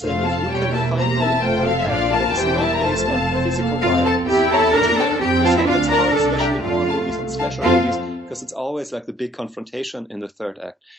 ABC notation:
X:1
M:2/4
L:1/16
Q:1/4=128
K:F
V:1 name="Violin section"
f2 a2 g2 a2 | b2 a2 g2 f e | f2 a2 g2 a b | a6 z2 |
f2 a2 g2 a2 | b2 a2 g2 f e | f2 b2 a2 g2 | f4 z4 |
f2 z6 |]
V:2 name="Violin section"
[Fc]2 [Af]2 [G^c]2 [Be]2 | c2 [Be]2 c2 [Af]2 | [Fd]2 [Bf]2 c2 [Be]2 | c2 [Af]2 c2 [Af]2 |
z2 [ca]2 z2 [^cb]2 | z2 [cg]2 z2 [ca]2 | z2 [da]2 z2 [eb]2 | z2 [fa]2 z2 [fa]2 |
[Ac]2 z6 |]
V:3 name="Cello section"
F,,4 E,,4- | E,,4 F,,4 | B,,4 E,,4 | F,,6 z2 |
F2 A2 G2 A2 | B2 A2 G2 F E | F2 B2 A2 G2 | F4 z4 |
F2 z6 |]
V:4 name="Viola section"
[A,A]2 [CF]2 [G,G]2 [B,E]2 | [B,G]2 [CE]2 [A,F]2 [CA]2 | [F,D]2 [B,F]2 [E,G]2 [G,E]2 | [A,F]2 [CA]2 C2 B,2 |
C4 E4 | D4 C4 | D8 | A,6 z2 |
[CF]2 z6 |]
V:5 name="Double bass section" clef=bass
F,,,4 E,,,4- | E,,,4 F,,,4 | B,,,4 E,,,4 | F,,,6 z2 |
F,,4 E,,4 | E,,4 F,,4 | D,,4 C,,4 | F,,4 C,,4 |
F,,2 z6 |]